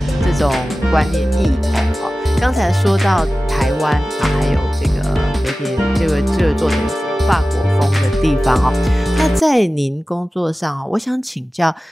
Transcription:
Already playing: wobble bass G1, analog synth pad G4, impact
0.08 digital synth lead C5, closed hi-hat, tambourine
0.21 horn section A#3 D4 F4 A4, analog synth pad D5, kick
0.39 analog synth bass C2, snare, tambourine
0.52 clap, closed hi-hat, tambourine
0.70 snare, closed hi-hat, tambourine
0.82 wobble bass C2, horn section A#3 D4 F4 A#4
1.01 kick, tambourine
1.14 digital synth lead C5, closed hi-hat, tambourine
1.32 horn section A#3 D4 F4 A4, closed hi-hat, tambourine
1.44 wobble bass D2, horn section A#3 D4 F4 A4, digital synth lead D5, kick
1.63 digital synth lead D5, closed hi-hat, tambourine
1.75 clap, closed hi-hat, tambourine
1.94 closed hi-hat, tambourine
2.25 analog synth bass D2, tambourine
2.37 kick, closed hi-hat, tambourine
2.56 digital synth lead F5, closed hi-hat, tambourine
2.68 analog synth bass G2, horn section A#3 D4 F4 A4
2.86 snare, tambourine
2.99 clap, closed hi-hat, tambourine
3.18 analog synth bass F1, snare, closed hi-hat, tambourine
3.30 horn section A#3 D4 F4 A4
3.49 closed hi-hat, tambourine
3.61 digital synth lead C5, kick, closed hi-hat, tambourine
3.80 digital synth lead C5, closed hi-hat, tambourine
3.92 kick
4.10 closed hi-hat, tambourine
4.13 closed hi-hat
4.19 wobble bass G1, closed hi-hat
4.23 clap, closed hi-hat, tambourine
4.33 closed hi-hat
4.42 closed hi-hat, tambourine
4.54 analog synth bass D2, horn section A#3 D4 F4 A4, kick
4.73 tambourine
4.85 wobble bass G1, kick, closed hi-hat, tambourine
5.03 closed hi-hat, tambourine
5.16 horn section A#3 D4 F4 A4, kick
5.34 analog synth bass C2, analog synth pad D6, snare, tambourine
5.46 clap, closed hi-hat, tambourine
5.65 snare, closed hi-hat, tambourine
5.77 wobble bass C2, horn section A#3 D4 F4 A#4
5.95 kick, closed hi-hat, tambourine
6.08 closed hi-hat, tambourine
6.27 horn section A#3 D4 F4 A4, closed hi-hat, tambourine
6.39 wobble bass D2, horn section A#3 D4 F4 A4, kick
6.58 closed hi-hat, tambourine
6.70 clap, closed hi-hat, tambourine
6.88 closed hi-hat, tambourine
6.91 closed hi-hat
6.95 closed hi-hat
6.97 closed hi-hat
7.00 closed hi-hat
7.19 analog synth bass D2, tambourine
7.32 kick, closed hi-hat, tambourine
7.51 closed hi-hat, tambourine
7.63 analog synth bass G2, horn section A#3 D4 F4 A4
7.81 snare, tambourine
7.94 clap, closed hi-hat, tambourine
8.03 closed hi-hat
8.13 analog synth bass F1, snare, tambourine
8.25 horn section A#3 D4 F4 A4
8.44 closed hi-hat, tambourine
8.56 wobble bass A#1, kick, closed hi-hat, tambourine
8.74 closed hi-hat, tambourine
8.87 kick
9.06 wobble bass A#1, closed hi-hat, tambourine
9.08 closed hi-hat
9.14 closed hi-hat, tambourine
9.18 clap, closed hi-hat
9.28 closed hi-hat
9.37 closed hi-hat

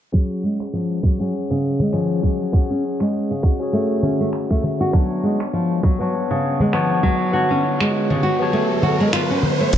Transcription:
0.12 nylon-string guitar F#3, tine electric piano C#4 G#4 C#5 F#5, kick
0.31 darbuka ka
0.43 nylon-string guitar G#3
0.60 finger snap, darbuka ka
0.73 nylon-string guitar F3
1.03 nylon-string guitar F#3, kick
1.19 nylon-string guitar F#3, tine electric piano C#4 G#4 C#5 F#5
1.51 nylon-string guitar C#3, darbuka tek
1.80 nylon-string guitar G#3, darbuka dum
1.93 nylon-string guitar F3, tine electric piano C#4 G#4 C#5 F#5, finger snap
2.10 darbuka ka
2.23 nylon-string guitar F#3, kick
2.40 darbuka ka
2.52 tine electric piano C#4 G#4 C#5 F#5, nylon-string guitar F#4, kick
2.70 nylon-string guitar C#4
3.00 nylon-string guitar G#3, finger snap, darbuka ka
3.31 nylon-string guitar C#3
3.43 nylon-string guitar F#4, kick
3.60 tine electric piano C#4 F#4 G#4 C#5
3.73 nylon-string guitar A3
4.03 nylon-string guitar C#4, darbuka tek, darbuka dum
4.21 nylon-string guitar A3
4.33 finger snap
4.51 nylon-string guitar A3, kick, darbuka ka
4.63 darbuka tek, darbuka dum
4.81 nylon-string guitar F#4
4.92 nylon-string guitar F#3, tine electric piano B3 D4 C#5 F#5 A5, kick, riser
5.11 darbuka ka
5.23 nylon-string guitar G#3
5.40 finger snap, darbuka ka
5.53 nylon-string guitar F3
5.83 nylon-string guitar F#3, kick
5.99 nylon-string guitar F#3, tine electric piano B3 F#5 A5
6.03 tine electric piano C#5
6.31 nylon-string guitar C#3, darbuka tek
6.60 nylon-string guitar G#3, darbuka dum
6.72 nylon-string guitar F3, tine electric piano B3 C#5 F#5 A5, finger snap
6.90 darbuka ka
7.03 nylon-string guitar F#3, kick
7.21 darbuka ka
7.31 tine electric piano D3 B3 F#5 A5, nylon-string guitar F#4
7.36 tine electric piano C#5
7.51 nylon-string guitar C#4
7.80 nylon-string guitar G#3, finger snap, darbuka ka
8.10 nylon-string guitar C#3, darbuka dum
8.23 nylon-string guitar F#4
8.39 tine electric piano F#3 B3 C#5 A5
8.53 nylon-string guitar A3
8.82 nylon-string guitar F#4, darbuka tek, darbuka dum
9.00 nylon-string guitar G#3
9.13 nylon-string guitar F4, finger snap
9.30 nylon-string guitar C#4, darbuka ka
9.43 darbuka tek, darbuka dum
9.60 nylon-string guitar A3
9.73 analog synth bass F#1, nylon-string guitar F#3, kick, crash, shaker

